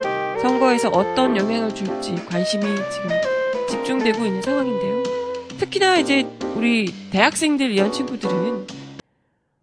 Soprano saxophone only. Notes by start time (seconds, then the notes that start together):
0.04 G4
0.35 A#4
0.98 A4
2.34 D#5
2.64 C#5
2.81 D5
3.10 D#5
3.25 C5
3.55 B4
3.71 A#4
4.01 A4
4.17 A#4
4.46 C5
4.63 B4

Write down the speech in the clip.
선거에서 어떤 영향을 줄지 관심이 지금 집중되고 있는 상황인데요. 특히나 이제 우리 대학생들 이런 친구들은 어,